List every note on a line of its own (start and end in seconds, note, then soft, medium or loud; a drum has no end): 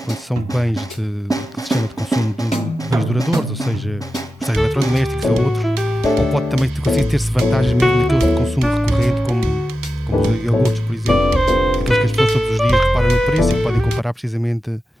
0.09 snare soft
0.09 hi-hat pedal medium
0.36 floor tom soft
0.49 snare soft
0.76 snare soft
0.89 hi-hat pedal medium
1.30 snare loud
1.57 snare soft
1.70 snare loud
1.70 hi-hat pedal medium
1.97 snare soft
2.12 snare loud
2.38 snare soft
2.51 hi-hat pedal medium
2.51 high tom loud
2.79 snare soft
2.92 mid tom loud
3.19 snare medium
3.33 hi-hat pedal medium
3.33 mid tom loud
3.60 snare medium
3.73 floor tom soft
4.00 snare soft
4.14 snare medium
4.14 hi-hat pedal medium
4.41 snare soft
4.54 5.19 D2 medium
4.54 4.72 A4 loud
4.54 ride soft
4.75 4.86 F#4 medium
4.81 5.23 G4 medium
4.81 snare medium
4.81 ride medium
4.95 hi-hat pedal soft
5.22 5.35 C#2 medium
5.22 5.35 F#3 medium
5.22 5.35 B3 medium
5.22 5.36 E4 medium
5.22 5.36 A4 medium
5.22 5.36 C#5 medium
5.22 ride soft
5.36 6.00 A1 medium
5.36 5.62 F#4 medium
5.36 ride soft
5.63 5.76 E4 medium
5.77 6.07 G4 medium
5.77 hi-hat pedal medium
5.77 ride medium
6.03 6.17 A2 medium
6.03 6.56 A3 medium
6.03 6.56 D4 medium
6.03 6.56 G4 medium
6.03 6.45 A4 medium
6.03 6.56 C#5 medium
6.03 6.56 E5 medium
6.03 snare soft
6.03 ride soft
6.17 6.95 D2 medium
6.17 ride soft
6.58 hi-hat pedal soft
6.58 ride medium
6.84 6.98 F#3 medium
6.84 6.98 B3 medium
6.84 6.98 E4 medium
6.84 6.99 A4 medium
6.84 6.99 C#5 medium
6.84 ride soft
6.98 7.63 A1 medium
6.98 ride soft
7.39 8.02 F#3 medium
7.39 8.02 B3 soft
7.39 8.03 E4 medium
7.39 8.03 A4 medium
7.39 8.03 C#5 medium
7.39 hi-hat pedal medium
7.39 ride medium
7.66 7.79 D#2 medium
7.80 8.19 D2 medium
7.80 8.06 F#4 loud
7.80 ride medium
8.09 8.46 E4 loud
8.20 8.59 D#2 medium
8.20 8.45 F#3 medium
8.20 8.46 B3 soft
8.20 8.46 E4 soft
8.20 8.46 A4 soft
8.20 8.46 C#5 medium
8.20 hi-hat pedal medium
8.20 ride medium
8.61 9.25 A1 medium
8.61 8.87 D4 medium
8.61 ride soft
8.88 9.32 C#4 medium
8.88 kick medium
8.88 ride medium
9.01 hi-hat pedal medium
9.29 9.71 F#4 medium
9.29 muted upright bass stroke soft
9.29 ride soft
9.43 10.21 D2 medium
9.43 ride soft
9.69 ride soft
9.83 hi-hat pedal medium
9.83 ride medium
10.12 10.24 E3 medium
10.12 10.24 A3 medium
10.12 10.25 D4 medium
10.12 10.25 G4 medium
10.12 10.25 B4 medium
10.24 11.02 A1 medium
10.24 ride soft
10.52 10.64 F#3 medium
10.52 10.65 B3 medium
10.52 10.65 E4 soft
10.52 10.65 A4 medium
10.52 10.65 C#5 medium
10.65 hi-hat pedal medium
10.65 ride medium
11.06 11.84 F1 medium
11.06 11.31 D3 medium
11.06 11.32 G3 soft
11.06 11.32 C4 medium
11.06 11.32 F4 medium
11.06 11.32 B4 medium
11.06 11.37 D5 loud
11.06 ride medium
11.32 11.75 C5 loud
11.32 kick medium
11.32 ride medium
11.47 12.09 D3 soft
11.47 12.10 G3 medium
11.47 12.10 C4 soft
11.47 12.10 F4 soft
11.47 12.10 B4 medium
11.47 hi-hat pedal medium
11.74 ride soft
11.87 12.66 A1 medium
11.87 12.02 B4 medium
11.87 ride soft
12.14 12.54 A4 medium
12.14 ride soft
12.28 hi-hat pedal soft
12.28 ride medium
12.59 12.70 D5 medium
12.69 13.20 F1 medium
12.69 13.00 C5 loud
12.69 ride medium
12.98 13.38 B4 loud
13.10 hi-hat pedal medium
13.10 ride medium
13.24 13.36 G1 medium
13.36 13.50 F#1 medium
13.36 13.50 F3 medium
13.36 13.50 B3 medium
13.36 13.50 E4 medium
13.36 13.51 A4 medium
13.36 13.51 D5 medium
13.36 ride soft
13.50 13.99 A1 medium
13.50 13.71 A4 medium
13.50 ride medium
13.69 13.81 F#4 medium
13.77 13.99 G4 loud
13.77 kick medium
13.91 hi-hat pedal medium
13.91 ride medium